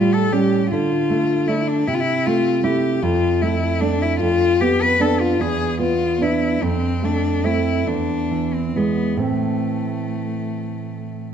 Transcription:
Already playing: nylon-string guitar A2 G3, cello F4
0.13 cello A4
0.32 nylon-string guitar G3 C#4, cello G4
0.71 nylon-string guitar D3, cello F4
1.10 nylon-string guitar A3
1.48 nylon-string guitar A3 D4, cello E4
1.67 cello D4
1.87 nylon-string guitar C3, cello E4
1.94 cello F4
2.00 cello E4
2.26 nylon-string guitar A3, cello F4
2.63 nylon-string guitar A3 E4, cello G4
3.02 nylon-string guitar F2, cello F4
3.42 nylon-string guitar A3, cello E4
3.81 nylon-string guitar A3 D4, cello D4
4.02 cello E4
4.21 nylon-string guitar F2, cello F4
4.61 nylon-string guitar B3, cello G4
4.82 cello B4
5.00 nylon-string guitar B3 D4, cello A4
5.21 cello F4
5.40 nylon-string guitar E2, cello G#4
5.80 nylon-string guitar B3, cello F4
6.21 nylon-string guitar B3 D4, cello E4
6.62 nylon-string guitar F2, cello C4
7.03 nylon-string guitar A3, cello D4
7.44 nylon-string guitar A3 C4, cello E4
7.86 nylon-string guitar E2, cello D4
8.31 nylon-string guitar E3
8.54 cello C4
8.76 nylon-string guitar E3 G#3, cello B3
9.16 nylon-string guitar A2 E3 C4
9.23 cello A3

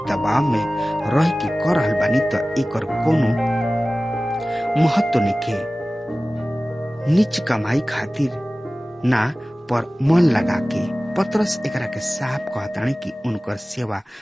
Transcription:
0.04 grand piano G#1 G#2, flute A#5
0.30 grand piano G#4
0.54 grand piano C5
0.78 grand piano D5
1.00 grand piano C5, flute G#5
1.26 grand piano G#4
1.48 grand piano A#4, flute D#5
1.71 grand piano G#4
1.95 grand piano D#4
2.19 grand piano G#4
2.42 grand piano A#4
2.66 grand piano G#4
2.87 grand piano A#1 A#2, flute F5
3.11 grand piano G#4, flute D#5
3.37 grand piano C5, flute G5
3.61 grand piano D5, flute F5
3.86 grand piano C5, flute G5
4.13 grand piano G#4
4.39 grand piano A#4, flute F5
4.67 grand piano G#4
4.94 grand piano D#4
5.22 grand piano G#4
5.50 grand piano A#4, flute D5
5.80 grand piano G#4
6.08 grand piano D#1 D#2, flute D#5
6.39 grand piano G4
6.70 grand piano A#4
7.01 grand piano C5
7.33 grand piano A#4
7.65 grand piano G4
7.97 grand piano G#4
8.31 grand piano G4
8.65 grand piano F4
9.00 grand piano G4
9.36 grand piano G#4
9.71 grand piano G4
10.04 grand piano D#2, flute D#5
10.13 grand piano A#2
10.21 grand piano G3
10.28 grand piano A#3
10.36 grand piano C4
10.43 grand piano D#4

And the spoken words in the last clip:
दबाव में रह के कर रहल बानी त एकर कोनो महत्व नहीं थे निच कमाई खातिर ना पर मन लगा के पत्रस एकरा के साफ़ कहताने कि उनकर सेवा